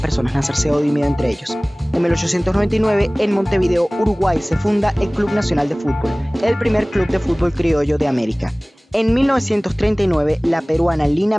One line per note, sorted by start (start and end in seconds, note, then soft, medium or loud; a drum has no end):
0.11 0.38 G1 loud
0.11 0.23 A#3 medium
0.11 0.23 F4 medium
0.11 0.23 A4 medium
0.11 kick loud
0.11 closed hi-hat medium
0.28 snare soft
0.28 closed hi-hat medium
0.41 0.53 G2 medium
0.41 0.53 D3 medium
0.41 0.63 A#3 medium
0.41 0.63 F4 medium
0.41 0.63 A4 medium
0.41 closed hi-hat medium
0.57 0.71 A#1 medium
0.57 0.68 A#3 medium
0.57 0.68 F4 medium
0.57 0.69 A4 medium
0.57 kick medium
0.57 closed hi-hat medium
0.72 muted clean electric guitar stroke soft
0.72 snare loud
0.87 0.99 A#3 medium
0.87 0.99 F4 medium
0.87 0.99 A4 medium
0.87 muted clean electric guitar stroke medium
0.87 closed hi-hat medium
1.02 1.30 C2 medium
1.02 1.14 G2 medium
1.02 1.14 D3 medium
1.02 1.14 A#3 medium
1.02 1.15 F4 medium
1.02 1.15 A4 medium
1.02 closed hi-hat medium
1.18 1.29 A#3 medium
1.18 1.30 A#3 medium
1.18 1.30 F4 soft
1.18 1.29 F4 medium
1.18 1.29 A4 medium
1.18 closed hi-hat soft
1.32 muted clean electric guitar stroke soft
1.32 closed hi-hat medium
1.48 1.59 A#3 medium
1.48 1.62 A#3 medium
1.48 1.59 F4 medium
1.48 1.62 F4 medium
1.48 1.62 A4 medium
1.48 1.59 A4 medium
1.48 closed hi-hat soft
1.63 muted fingered electric bass stroke soft
1.63 kick medium
1.63 closed hi-hat medium
1.79 1.93 D2 loud
1.79 1.89 G2 medium
1.79 1.89 D3 medium
1.79 muted clean electric guitar stroke medium
1.79 closed hi-hat medium
1.94 2.05 F4 medium
1.94 2.05 A4 medium
1.94 muted clean electric guitar stroke medium
1.94 snare loud
2.09 2.20 G2 medium
2.09 2.23 G2 medium
2.09 2.20 D3 medium
2.09 2.23 A#3 medium
2.09 2.24 F4 medium
2.09 2.24 A4 medium
2.09 kick medium
2.09 closed hi-hat soft
2.24 2.36 F4 medium
2.24 2.36 A4 medium
2.24 muted clean electric guitar stroke soft
2.24 open hi-hat medium
2.39 2.53 G#1 medium
2.39 muted clean electric guitar stroke medium
2.39 snare soft
2.39 closed hi-hat medium
2.54 2.81 G1 loud
2.54 2.66 A#3 medium
2.54 2.66 F4 medium
2.54 2.66 A4 loud
2.54 kick loud
2.54 closed hi-hat medium
2.70 snare soft
2.70 closed hi-hat soft
2.84 2.96 G2 medium
2.84 2.96 D3 medium
2.84 3.00 A#3 medium
2.84 3.01 F4 medium
2.84 3.01 A4 medium
2.84 closed hi-hat medium
3.00 3.13 D2 medium
3.00 3.11 A#3 medium
3.00 3.11 F4 medium
3.00 3.11 A4 medium
3.00 kick medium
3.00 closed hi-hat soft
3.15 muted clean electric guitar stroke soft
3.15 snare loud
3.31 3.41 A#3 medium
3.31 3.41 F4 medium
3.31 3.41 A4 medium
3.31 muted clean electric guitar stroke medium
3.31 closed hi-hat medium
3.45 3.72 A#1 medium
3.45 3.57 G2 medium
3.45 3.57 D3 medium
3.45 3.58 A#3 medium
3.45 3.58 F4 medium
3.45 3.58 A4 medium
3.45 closed hi-hat medium
3.61 3.71 A#3 medium
3.61 3.73 A#3 medium
3.61 3.71 F4 medium
3.61 3.72 F4 soft
3.61 3.72 A4 medium
3.61 closed hi-hat soft
3.75 muted clean electric guitar stroke soft
3.75 closed hi-hat medium
3.91 4.02 A#3 medium
3.91 4.04 A#3 medium
3.91 4.04 F4 medium
3.91 4.02 F4 medium
3.91 4.05 A4 loud
3.91 4.02 A4 loud
3.91 closed hi-hat soft
4.06 muted fingered electric bass stroke soft
4.06 kick medium
4.06 closed hi-hat medium
4.21 4.34 G1 medium
4.21 4.32 G2 medium
4.21 4.32 D3 medium
4.21 muted clean electric guitar stroke soft
4.21 closed hi-hat medium
4.36 4.47 F4 medium
4.36 4.48 A4 medium
4.36 muted clean electric guitar stroke medium
4.36 snare loud
4.52 4.63 G2 medium
4.52 4.65 G2 medium
4.52 4.63 D3 medium
4.52 4.64 A#3 medium
4.52 4.65 F4 medium
4.52 4.65 A4 medium
4.52 kick medium
4.52 closed hi-hat soft
4.66 4.78 F4 medium
4.66 4.78 A4 medium
4.66 muted clean electric guitar stroke soft
4.66 open hi-hat medium
4.82 4.97 G#1 medium
4.82 muted clean electric guitar stroke medium
4.82 snare soft
4.82 closed hi-hat medium
4.97 5.24 G1 loud
4.97 5.08 A#3 medium
4.97 5.08 F4 medium
4.97 5.08 A4 loud
4.97 kick loud
4.97 snare medium
5.12 snare medium
5.27 5.39 G2 medium
5.27 5.39 D3 medium
5.27 5.43 A#3 medium
5.27 5.43 F4 medium
5.27 5.43 A4 loud
5.27 snare medium
5.42 5.55 A#1 medium
5.42 5.53 A#3 medium
5.42 5.54 F4 medium
5.42 5.54 A4 medium
5.57 muted clean electric guitar stroke soft
5.57 snare medium
5.73 5.83 A#3 medium
5.73 5.84 F4 medium
5.73 5.84 A4 medium
5.73 muted clean electric guitar stroke soft
5.87 6.15 C2 medium
5.87 5.99 G2 medium
5.87 5.99 D3 medium
5.87 6.00 A#3 medium
5.87 6.00 F4 medium
5.87 6.01 A4 medium
6.03 6.14 A#3 medium
6.03 6.15 A#3 soft
6.03 6.15 F4 medium
6.03 6.14 F4 medium
6.03 6.14 A4 medium
6.03 snare medium
6.18 6.32 D2 medium
6.18 muted clean electric guitar stroke soft
6.33 6.45 A#3 medium
6.33 6.45 F4 medium
6.33 6.45 A4 medium
6.33 muted clean electric guitar stroke soft
6.33 snare medium
6.46 6.62 G2 medium
6.46 6.63 A#3 medium
6.46 6.62 F4 medium
6.46 6.62 A4 medium
6.63 6.77 G1 medium
6.63 6.75 G2 medium
6.63 6.75 D3 medium
6.63 muted clean electric guitar stroke medium
6.63 snare medium
6.77 6.90 F4 medium
6.77 6.91 A4 medium
6.77 muted clean electric guitar stroke soft
6.77 snare loud
6.92 7.08 A#1 medium
6.92 7.05 G2 medium
6.92 7.05 D3 medium
6.92 7.06 A#3 medium
6.92 7.07 F4 medium
6.92 7.07 A4 medium
7.08 7.23 A1 medium
7.08 7.21 F4 medium
7.08 7.21 A4 medium
7.08 muted clean electric guitar stroke medium
7.08 snare loud
7.25 7.38 G#1 medium
7.25 muted clean electric guitar stroke soft
7.25 snare medium
7.39 7.66 G1 medium
7.39 kick medium
7.39 closed hi-hat medium
7.55 snare soft
7.55 closed hi-hat soft
7.70 kick medium
7.70 closed hi-hat medium
7.86 7.99 D2 medium
7.86 closed hi-hat soft
8.01 snare loud
8.17 closed hi-hat soft
8.30 8.57 A#1 medium
8.30 closed hi-hat medium
8.48 closed hi-hat soft
8.61 closed hi-hat medium
8.78 closed hi-hat soft
8.91 muted fingered electric bass stroke soft
8.91 closed hi-hat medium
9.08 9.21 G1 medium
9.08 kick medium
9.08 closed hi-hat soft
9.23 snare loud
9.37 9.50 G2 medium
9.37 closed hi-hat soft
9.53 closed hi-hat medium
9.69 9.81 G#1 medium
9.69 closed hi-hat medium
9.83 10.10 G1 loud
9.83 kick medium
9.83 closed hi-hat medium
10.00 closed hi-hat medium
10.13 kick medium
10.13 closed hi-hat medium
10.29 10.42 A#1 medium
10.29 closed hi-hat medium
10.44 snare medium
10.60 closed hi-hat soft
10.74 11.01 C2 medium
10.74 closed hi-hat medium
10.91 closed hi-hat soft
11.04 kick medium
11.04 closed hi-hat medium
11.20 closed hi-hat soft